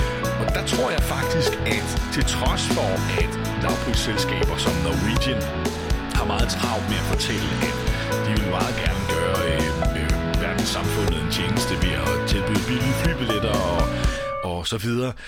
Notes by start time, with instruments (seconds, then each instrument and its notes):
Already playing: picked electric bass B1, clean electric guitar A3 E4
0.00 overdriven electric guitar B3 C#4 E4, clean electric guitar A4, upright piano B4, kick, closed hi-hat
0.23 picked electric bass B1, overdriven electric guitar A2 E3 B3 C#4 E4, upright piano C#5, closed hi-hat
0.48 picked electric bass C#2, overdriven electric guitar B3 C#4 E4, clean electric guitar A4, upright piano E5, kick, closed hi-hat
0.72 overdriven electric guitar E3 B3 C#4 E4, upright piano B4, snare, clap, closed hi-hat
0.97 picked electric bass E1, overdriven electric guitar E3 G#3 B3 E4, kick, open hi-hat
1.22 overdriven electric guitar E2 B2 E3 G#3 B3 E4, upright piano B4, closed hi-hat
1.46 overdriven electric guitar E3 G#3 B3 E4, upright piano A4, closed hi-hat
1.59 picked electric bass E1
1.70 overdriven electric guitar E3 G#3 B3 E4, upright piano G#4, snare, clap, closed hi-hat
1.95 overdriven electric guitar E3 G#3 B3 E4, kick, snare, closed hi-hat
2.21 picked electric bass F#1, overdriven electric guitar E2 B2 E3 G#3 B3 E4, kick, closed hi-hat
2.46 picked electric bass F#1, overdriven electric guitar E3 G#3 B3 E4, kick, closed hi-hat
2.70 picked electric bass G#1, overdriven electric guitar E3 G#3 B3 E4, snare, clap, closed hi-hat
2.95 picked electric bass G#1, overdriven electric guitar E3 G#3 B3 E4, open hi-hat
3.18 picked electric bass A1, overdriven electric guitar A2 E3 B3 C#4 E4, clean electric guitar A3, upright piano A4, kick, closed hi-hat
3.44 overdriven electric guitar B3 C#4 E4, closed hi-hat
3.57 picked electric bass B1
3.67 overdriven electric guitar E3 B3, upright piano C#5, snare, clap, closed hi-hat
3.71 overdriven electric guitar C#4 E4
3.93 overdriven electric guitar B3 C#4 E4, kick, snare, closed hi-hat
4.16 picked electric bass B1, overdriven electric guitar A2 E3 B3 C#4 E4, upright piano B4, closed hi-hat
4.41 picked electric bass C#2, overdriven electric guitar B3 C#4 E4, upright piano A4, kick, closed hi-hat
4.65 picked electric bass C#2, overdriven electric guitar E3 B3 C#4 E4, upright piano B4, snare, clap, closed hi-hat
4.91 picked electric bass C#2, overdriven electric guitar B3 C#4 E4, open hi-hat
5.16 picked electric bass D2, overdriven electric guitar D3 A3 C#4 F#4, upright piano C#5, kick, closed hi-hat
5.41 overdriven electric guitar A3 C#4 F#4, closed hi-hat
5.54 picked electric bass E2
5.65 overdriven electric guitar D3 A3 C#4 F#4, upright piano A4, snare, clap, closed hi-hat
5.90 overdriven electric guitar A3 C#4 F#4, kick, closed hi-hat
6.14 overdriven electric guitar E2 B2 E3 G#3 B3 F#4, picked electric bass E2, upright piano G#4, kick, closed hi-hat
6.39 picked electric bass F#2, overdriven electric guitar E3 G#3 B3 F#4, clean electric guitar E4, kick, closed hi-hat
6.63 picked electric bass F#2, overdriven electric guitar E3 G#3 B3 F#4, snare, clap, closed hi-hat
6.88 picked electric bass G#1, overdriven electric guitar E3 G#3 B3 F#4, clean electric guitar E4, open hi-hat
7.12 picked electric bass A1, overdriven electric guitar A2 E3 B3 C#4 E4, clean electric guitar A3, upright piano A4, kick, crash
7.38 overdriven electric guitar B3 C#4 E4, clean electric guitar A4, closed hi-hat
7.50 picked electric bass B1
7.61 overdriven electric guitar A2 E3 B3 C#4 E4, upright piano B4, snare, clap, closed hi-hat
7.87 picked electric bass A1, overdriven electric guitar B3 C#4 E4, clean electric guitar C#5, kick, closed hi-hat
8.10 picked electric bass A2, overdriven electric guitar E3 B3 C#4 E4, clean electric guitar A4, upright piano B4, closed hi-hat
8.36 picked electric bass A1, overdriven electric guitar B3 C#4 E4, clean electric guitar C#5, kick, closed hi-hat
8.60 overdriven electric guitar A2 E3 B3 C#4 E4, clean electric guitar A4, snare, clap, closed hi-hat
8.86 picked electric bass E1, overdriven electric guitar E3 G#3 B3 E4, kick, open hi-hat
9.09 overdriven electric guitar E2 B2 E3 G#3 B3, upright piano B4, closed hi-hat
9.13 overdriven electric guitar E4
9.34 overdriven electric guitar E3 G#3 B3 E4, upright piano C#5, closed hi-hat
9.47 picked electric bass C#2
9.59 overdriven electric guitar E2 B2 E3 G#3 B3 E4, upright piano B4, snare, clap, closed hi-hat
9.82 picked electric bass D2, overdriven electric guitar E4, clean electric guitar G#4, upright piano E5, kick, closed hi-hat
9.86 overdriven electric guitar E3 G#3 B3
10.10 picked electric bass E2, overdriven electric guitar E3 G#3 B3 E4, kick, closed hi-hat
10.34 picked electric bass B1, overdriven electric guitar E3 G#3 B3 E4, clean electric guitar G#4, kick, closed hi-hat
10.58 overdriven electric guitar E2 B2 E3 G#3 B3 E4, snare, clap, closed hi-hat
10.83 picked electric bass G#1, overdriven electric guitar E3 G#3 B3 E4, clean electric guitar G#4, open hi-hat
11.07 picked electric bass A1, overdriven electric guitar A2 A3 B3 C#4 E4, upright piano A4, kick, closed hi-hat
11.31 overdriven electric guitar B3 C#4 E4, clean electric guitar A4, closed hi-hat
11.45 picked electric bass B1
11.57 overdriven electric guitar A2 A3 B3 C#4 E4, upright piano B4, snare, clap, closed hi-hat
11.82 picked electric bass A1, overdriven electric guitar B3 C#4 E4, clean electric guitar C#5, kick, closed hi-hat
12.05 picked electric bass A2, overdriven electric guitar A3 B3 C#4 E4, clean electric guitar A4, upright piano B4, closed hi-hat
12.30 picked electric bass A1, overdriven electric guitar B3 C#4 E4, clean electric guitar B4, kick, closed hi-hat
12.44 clean electric guitar C#5
12.54 overdriven electric guitar A2 A3 B3 C#4 E4, clean electric guitar A4, snare, clap, closed hi-hat
12.79 picked electric bass A1, overdriven electric guitar B3 C#4 E4, clean electric guitar C#5, open hi-hat
13.05 picked electric bass B1, overdriven electric guitar B2 F#3 B3 D4 F#4 C#5, upright piano B4, kick, closed hi-hat
13.29 overdriven electric guitar B3 D4 F#4 C#5, upright piano D5, closed hi-hat
13.42 picked electric bass C#2
13.54 overdriven electric guitar B2 F#3 B3 D4 F#4 C#5, upright piano C#5, snare, clap, closed hi-hat
13.78 picked electric bass B1, overdriven electric guitar B3 D4 F#4 C#5, upright piano D5, kick, snare, closed hi-hat
14.04 kick, crash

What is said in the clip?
Og der tror jeg faktisk, at til trods for, at lavprisselskaber som Norwegian har meget travlt med at fortælle, at de vil meget gerne gøre øh, øh, verdenssamfundet en tjeneste ved at tilbyde billige flybilletter og, og så videre,